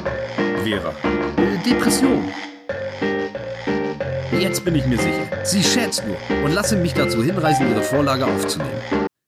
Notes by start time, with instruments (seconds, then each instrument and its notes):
0.05 upright bass A#1, bombo low, bombo rim, cowbell, high conga, long guiro
0.38 clean electric guitar D4 F4 A#4, bombo rim, cowbell, high conga, short guiro
0.55 bombo rim, short guiro
0.72 upright bass D2, bombo rim, cowbell, high conga, long guiro
1.04 upright bass D2, clean electric guitar D4 F4 A#4, bombo low, bombo rim, cowbell, high conga, low timbale, short guiro
1.21 bombo rim, short guiro
1.37 upright bass A#1, clean electric guitar D4 F4 A#4, bombo low, high conga, high timbale, long guiro
1.70 upright bass A#1, clean electric guitar D4 F4 A#4, bombo low, high conga, high timbale, long guiro
1.86 upright bass A#1, clean electric guitar D4 F4 A#4, bombo low, high conga, high timbale, long guiro
2.03 upright bass A#1, clean electric guitar D4 F4 A#4, bombo low, high conga, high timbale, long guiro
2.69 upright bass G1, cowbell, high conga, long guiro
3.01 clean electric guitar D4 G4 A#4, cowbell, high conga, short guiro
3.19 short guiro
3.35 upright bass A#1, cowbell, high conga, long guiro
3.67 upright bass D2, clean electric guitar D4 G4 A#4, cowbell, high conga, short guiro
3.84 short guiro
4.00 upright bass F1, cowbell, high conga, long guiro
4.32 clean electric guitar F4 A4 C5, cowbell, high conga, short guiro
4.50 short guiro
4.66 upright bass C2, cowbell, high conga, long guiro
4.98 upright bass G2, clean electric guitar D#4 G4 C5, cowbell, high conga, low conga, short guiro
5.16 short guiro
5.32 upright bass G1, cowbell, high conga, long guiro
5.64 clean electric guitar D4 G4 A#4, cowbell, high conga, short guiro
5.82 short guiro
5.98 upright bass A#1, cowbell, high conga, long guiro
6.29 upright bass D2, clean electric guitar D4 G4 A#4, cowbell, high conga, short guiro
6.47 short guiro
6.63 upright bass F1, cowbell, high conga, long guiro
6.96 clean electric guitar F4 A4 C5, cowbell, high conga, short guiro
7.13 short guiro
7.28 upright bass C2, cowbell, high conga, long guiro
7.46 clean electric guitar G5
7.60 upright bass G2, clean electric guitar D#4 G4 C5 F5, cowbell, high conga, low conga, low timbale, short guiro
7.77 clean electric guitar D#5, short guiro
7.93 upright bass G1, bombo low, bombo rim, cowbell, high conga, long guiro
8.26 clean electric guitar D4 G4 A#4, bombo rim, cowbell, high conga, short guiro
8.43 bombo rim, short guiro
8.60 upright bass A#1, bombo rim, cowbell, high conga, long guiro
8.91 upright bass D2, clean electric guitar D4 G4 A#4, bombo low, bombo rim, cowbell, high conga, low timbale, short guiro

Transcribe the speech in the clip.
Vera. Äh, Depression. Jetzt bin ich mir sicher. Sie scherzt nur und lasse mich dazu hinreißen, ihre Vorlage aufzunehmen.